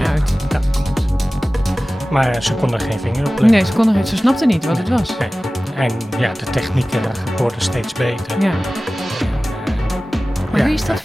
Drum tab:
HH |xooxxxoxxxoxxxox|xx-xxx-xxx-xxxxx|xx-xxx-xxx-xxxxx|xx-xxx-xxx-xxxxx|
TB |xxxxxxxxx-xxxxxx|----------------|----------------|----------------|
SD |-------------r-r|-------------r--|-------------r--|-------------r--|
BD |o---o---o---o---|----------------|----------------|----------------|

HH |xx-xxx-xxx-xxxxx|--o---o---o---o-|
TB |----------------|----------------|
SD |-------------r--|o---o---o---o---|
BD |----------------|o---o---o---o---|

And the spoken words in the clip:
Ja. uit. ja, klopt. Maar ze konden er geen vinger op leggen. Nee, ze konden ze snapten niet wat Nee, het was. nee. En ja, de technieken worden steeds beter. Ja. En, eh, Maar ja, hoe is dat daar-